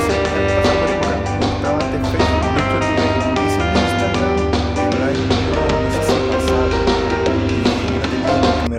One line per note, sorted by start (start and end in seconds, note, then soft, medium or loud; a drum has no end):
0.00 0.24 A2 medium
0.00 0.11 A#3 medium
0.08 0.23 G2 medium
0.08 0.23 D3 medium
0.08 0.25 G3 medium
0.08 0.25 G3 soft
0.08 0.25 B3 soft
0.08 0.26 D4 soft
0.08 0.25 G4 medium
0.08 0.18 B4 medium
0.08 0.19 D5 medium
0.08 0.19 G5 medium
0.08 snare soft
0.08 closed hi-hat medium
0.24 0.60 G2 medium
0.24 0.48 G2 medium
0.24 0.63 G2 medium
0.24 0.60 D3 medium
0.24 0.48 D3 medium
0.24 1.01 G3 loud
0.24 0.48 G3 medium
0.24 0.49 B3 medium
0.24 0.48 D4 medium
0.24 0.47 G4 medium
0.24 0.38 B4 medium
0.24 0.39 D5 medium
0.24 0.39 G5 loud
0.24 kick loud
0.24 closed hi-hat medium
0.47 0.62 G3 soft
0.47 0.63 B3 soft
0.47 0.64 D4 soft
0.47 0.64 G4 medium
0.47 0.57 B4 medium
0.47 0.58 D5 medium
0.47 0.58 G5 medium
0.47 closed hi-hat medium
0.63 1.02 F2 loud
0.63 0.84 G2 medium
0.63 0.84 E3 loud
0.63 0.86 G3 medium
0.63 0.87 B3 medium
0.63 0.86 D4 medium
0.63 0.86 G4 medium
0.63 0.77 B4 medium
0.63 0.78 D5 medium
0.63 0.78 G5 medium
0.63 snare loud
0.63 closed hi-hat medium
0.86 1.01 G2 medium
0.86 1.01 E3 medium
0.86 1.03 G3 medium
0.86 1.03 B3 medium
0.86 1.03 D4 medium
0.86 1.03 G4 medium
0.86 0.96 B4 medium
0.86 0.97 D5 medium
0.86 0.97 G5 loud
0.86 closed hi-hat medium
1.02 1.41 E2 medium
1.02 1.38 G2 medium
1.02 1.26 G2 medium
1.02 1.38 D3 loud
1.02 1.26 D3 loud
1.02 1.26 G3 medium
1.02 1.26 B3 medium
1.02 1.25 D4 medium
1.02 1.25 G4 loud
1.02 1.16 B4 loud
1.02 1.16 D5 loud
1.02 1.17 F5 loud
1.02 kick loud
1.02 snare soft
1.02 closed hi-hat medium
1.25 1.40 G3 medium
1.25 1.41 B3 medium
1.25 1.42 D4 medium
1.25 1.42 G4 medium
1.25 1.35 B4 medium
1.25 1.35 D5 medium
1.25 1.35 G5 loud
1.25 closed hi-hat medium
1.41 1.79 D2 medium
1.41 1.62 G2 medium
1.41 1.62 D3 loud
1.41 1.65 G3 medium
1.41 1.65 B3 medium
1.41 1.64 G4 medium
1.41 1.55 B4 medium
1.41 1.55 D5 medium
1.41 1.56 G5 loud
1.41 kick medium
1.41 snare loud
1.41 closed hi-hat medium
1.64 1.79 G2 medium
1.64 1.79 D3 medium
1.64 1.80 G3 soft
1.64 1.81 B3 medium
1.64 1.81 D4 medium
1.64 1.81 G4 medium
1.64 1.74 B4 medium
1.64 1.74 D5 medium
1.64 1.75 G5 medium
1.64 closed hi-hat medium
1.79 2.18 C2 medium
1.79 2.16 C3 medium
1.79 2.03 C3 medium
1.79 2.16 G3 medium
1.79 2.04 G3 medium
1.79 2.04 C4 medium
1.79 2.03 E4 loud
1.79 2.02 G4 medium
1.79 1.94 C5 loud
1.79 1.94 E5 loud
1.79 1.95 G5 loud
1.79 kick loud
1.79 closed hi-hat medium
2.02 2.19 C4 medium
2.02 2.20 E4 medium
2.02 2.19 G4 medium
2.02 2.12 C5 medium
2.02 2.13 E5 medium
2.02 2.13 A5 loud
2.02 snare soft
2.02 closed hi-hat medium
2.19 2.57 B1 medium
2.19 2.40 C3 medium
2.19 2.42 G3 medium
2.19 2.40 A3 medium
2.19 2.44 D#4 medium
2.19 2.42 E4 medium
2.19 2.33 C5 medium
2.19 2.33 E5 medium
2.19 2.34 G5 medium
2.19 snare loud
2.19 closed hi-hat medium
2.41 2.57 C3 medium
2.41 2.57 A3 medium
2.41 2.57 C4 soft
2.41 2.58 E4 medium
2.41 2.58 G4 medium
2.41 2.59 G4 medium
2.41 2.51 C5 medium
2.41 2.52 E5 medium
2.41 2.52 A5 medium
2.41 closed hi-hat medium
2.58 2.96 A1 medium
2.58 2.81 C3 medium
2.58 2.94 C3 medium
2.58 2.81 G3 medium
2.58 2.95 G3 loud
2.58 2.80 C4 loud
2.58 2.81 C4 medium
2.58 2.80 E4 medium
2.58 2.78 G4 medium
2.58 2.72 C5 loud
2.58 2.72 E5 medium
2.58 2.73 G5 loud
2.58 kick loud
2.58 closed hi-hat medium
2.79 2.96 C4 soft
2.79 3.35 D#4 medium
2.79 2.97 E4 soft
2.79 2.97 G4 medium
2.79 2.91 C5 medium
2.79 2.91 E5 medium
2.79 2.92 G5 medium
2.79 closed hi-hat medium
2.96 3.35 G1 medium
2.96 3.18 C3 medium
2.96 3.20 G3 medium
2.96 3.18 G3 medium
2.96 3.20 E4 medium
2.96 3.18 G4 medium
2.96 3.11 C5 medium
2.96 3.11 E5 medium
2.96 3.12 G5 medium
2.96 kick medium
2.96 snare loud
2.96 closed hi-hat medium
3.19 3.35 C3 medium
3.19 3.35 G3 medium
3.19 3.37 C4 soft
3.19 3.37 E4 soft
3.19 3.36 G4 medium
3.19 3.29 C5 medium
3.19 3.30 E5 medium
3.19 3.30 A5 medium
3.19 closed hi-hat medium
3.36 3.72 G2 medium
3.36 3.59 G2 medium
3.36 3.74 G2 medium
3.36 3.72 D3 medium
3.36 3.59 D3 medium
3.36 3.60 G3 medium
3.36 3.59 B3 medium
3.36 3.58 D4 medium
3.36 3.61 G4 loud
3.36 3.57 G4 medium
3.36 3.50 B4 medium
3.36 3.50 D5 medium
3.36 3.51 G5 loud
3.36 kick loud
3.36 closed hi-hat medium
3.58 3.74 G3 soft
3.58 3.75 B3 soft
3.58 3.75 D4 medium
3.58 4.16 F4 medium
3.58 3.75 G4 medium
3.58 3.69 B4 medium
3.58 3.69 D5 medium
3.58 3.69 F5 medium
3.58 closed hi-hat medium
3.74 4.13 F2 medium
3.74 3.96 G2 medium
3.74 3.96 E3 medium
3.74 3.98 G3 medium
3.74 3.99 B3 medium
3.74 3.98 D4 medium
3.74 3.97 G4 medium
3.74 3.89 B4 medium
3.74 3.89 D5 medium
3.74 3.90 A5 medium
3.74 snare loud
3.74 closed hi-hat medium
3.98 4.13 G2 medium
3.98 4.13 E3 medium
3.98 4.14 G3 soft
3.98 4.14 B3 soft
3.98 4.14 D4 medium
3.98 4.14 G4 medium
3.98 4.08 B4 medium
3.98 4.08 D5 medium
3.98 4.08 G5 medium
3.98 closed hi-hat medium
4.13 4.52 E2 medium
4.13 4.37 G2 medium
4.13 4.50 G2 medium
4.13 4.37 D3 medium
4.13 4.50 D3 loud
4.13 4.38 G3 medium
4.13 4.37 B3 medium
4.13 4.36 D4 medium
4.13 4.52 G4 medium
4.13 4.35 G4 medium
4.13 4.28 B4 loud
4.13 4.28 D5 medium
4.13 4.29 G5 loud
4.13 kick loud
4.13 snare soft
4.13 closed hi-hat medium
4.36 4.51 G3 soft
4.36 4.52 B3 medium
4.36 4.53 D4 medium
4.36 4.53 G4 medium
4.36 4.47 B4 medium
4.36 4.47 D5 medium
4.36 4.48 G5 medium
4.36 closed hi-hat medium
4.52 4.91 D2 medium
4.52 4.74 G2 medium
4.52 4.74 D3 loud
4.52 4.76 G3 medium
4.52 4.76 B3 medium
4.52 4.75 D4 medium
4.52 4.74 G4 medium
4.52 4.67 B4 medium
4.52 4.67 D5 medium
4.52 4.68 G5 medium
4.52 kick medium
4.52 snare loud
4.52 closed hi-hat medium
4.75 4.91 G2 medium
4.75 4.91 D3 medium
4.75 4.91 G3 soft
4.75 4.92 B3 soft
4.75 4.92 D4 medium
4.75 4.92 G4 medium
4.75 4.86 B4 medium
4.75 4.86 D5 medium
4.75 4.87 G5 medium
4.75 closed hi-hat medium
4.92 5.30 C2 loud
4.92 5.15 C3 medium
4.92 5.28 C3 medium
4.92 5.92 E3 medium
4.92 5.28 G3 medium
4.92 5.15 G3 medium
4.92 5.93 G3 soft
4.92 5.15 C4 medium
4.92 5.93 C4 medium
4.92 5.15 E4 medium
4.92 5.14 G4 medium
4.92 kick loud
4.92 ride medium
5.15 5.30 C4 soft
5.15 5.31 E4 medium
5.15 5.31 G4 medium
5.15 snare soft
5.15 ride medium
5.30 5.69 E2 medium
5.30 5.52 C3 medium
5.30 5.54 G3 medium
5.30 5.52 A3 medium
5.30 5.54 C4 medium
5.30 5.54 E4 medium
5.30 5.52 G4 medium
5.30 snare loud
5.30 ride medium
5.52 5.68 C3 medium
5.52 5.68 A3 medium
5.52 5.69 C4 soft
5.52 5.70 E4 soft
5.52 5.70 G4 medium
5.52 5.54 D5 medium
5.52 ride medium
5.56 5.70 A#4 medium
5.56 5.71 D#5 medium
5.69 6.08 E2 medium
5.69 6.05 C3 medium
5.69 5.93 C3 medium
5.69 6.06 G3 loud
5.69 5.93 G3 medium
5.69 5.93 C4 medium
5.69 5.93 E4 medium
5.69 5.92 G4 medium
5.69 5.92 A#4 medium
5.69 5.94 D#5 loud
5.69 kick loud
5.69 ride medium
5.93 6.08 E3 medium
5.93 6.08 G3 soft
5.93 6.08 C4 medium
5.93 6.09 C4 soft
5.93 6.10 E4 soft
5.93 6.09 G4 medium
5.93 6.09 A#4 medium
5.93 6.10 D#5 medium
5.93 ride medium
6.08 6.47 D2 medium
6.08 6.30 C3 medium
6.08 6.30 G3 medium
6.08 6.32 G3 medium
6.08 6.33 C4 medium
6.08 6.32 E4 medium
6.08 6.31 G4 medium
6.08 6.30 G4 medium
6.08 6.32 C5 medium
6.08 snare loud
6.08 ride medium
6.31 6.46 C3 medium
6.31 6.46 G3 medium
6.31 6.48 C4 soft
6.31 6.48 E4 soft
6.31 6.48 G4 medium
6.31 6.47 G4 medium
6.31 6.48 C5 medium
6.31 ride medium
6.47 6.86 C2 medium
6.47 6.84 C3 medium
6.47 6.71 C3 medium
6.47 8.00 E3 medium
6.47 8.00 G3 soft
6.47 6.71 G3 medium
6.47 6.84 G3 medium
6.47 7.25 C4 medium
6.47 6.71 C4 medium
6.47 6.70 E4 medium
6.47 6.70 G4 medium
6.47 6.69 G4 medium
6.47 6.71 C5 medium
6.47 kick loud
6.47 ride medium
6.70 6.86 C4 soft
6.70 6.87 E4 soft
6.70 6.87 G4 medium
6.70 6.87 A#4 medium
6.70 snare soft
6.70 ride medium
6.87 7.25 A1 medium
6.87 7.08 C3 medium
6.87 7.10 G3 medium
6.87 7.08 A3 loud
6.87 7.10 C4 medium
6.87 7.09 E4 medium
6.87 7.09 G4 medium
6.87 7.08 G4 medium
6.87 7.10 A#4 medium
6.87 snare loud
6.87 ride medium
7.09 7.25 C3 medium
7.09 7.25 A3 medium
7.09 7.25 C4 soft
7.09 7.26 E4 medium
7.09 7.26 G4 medium
7.09 7.27 A#4 medium
7.09 ride medium
7.26 7.64 G1 medium
7.26 7.49 C3 medium
7.26 7.62 C3 medium
7.26 7.62 G3 loud
7.26 7.49 G3 medium
7.26 7.48 C4 loud
7.26 7.49 C4 medium
7.26 7.49 E4 medium
7.26 7.49 E4 loud
7.26 7.47 G4 medium
7.26 kick loud
7.26 ride medium
7.48 7.64 C4 soft
7.48 7.64 E4 medium
7.48 7.65 G4 medium
7.48 ride medium
7.64 8.03 E1 medium
7.64 7.86 C3 medium
7.64 7.88 G3 medium
7.64 7.86 G3 medium
7.64 7.88 C4 medium
7.64 7.88 E4 medium
7.64 7.87 G4 medium
7.64 snare loud
7.64 ride medium
7.88 8.03 C3 medium
7.88 8.03 G3 medium
7.88 8.03 C4 soft
7.88 8.04 E4 medium
7.88 8.04 G4 medium
7.88 kick medium
7.88 ride medium
8.03 8.42 F1 medium
8.03 8.40 F2 medium
8.03 8.40 C3 medium
8.03 8.27 F3 medium
8.03 8.27 C4 medium
8.03 8.26 F4 medium
8.03 8.25 A4 medium
8.03 kick loud
8.03 ride medium
8.24 8.43 F4 medium
8.24 8.43 A4 medium
8.24 8.26 E5 medium
8.24 snare soft
8.24 ride medium
8.28 8.42 C4 soft
8.28 8.43 C5 medium
8.28 8.44 F5 loud
8.43 8.67 G1 medium
8.43 8.64 F2 medium
8.43 8.64 D3 medium
8.43 8.66 F3 medium
8.43 8.67 C4 medium
8.43 8.66 F4 medium
8.43 8.64 A4 medium
8.43 8.65 C5 medium
8.43 8.66 F5 medium
8.43 snare loud
8.43 ride medium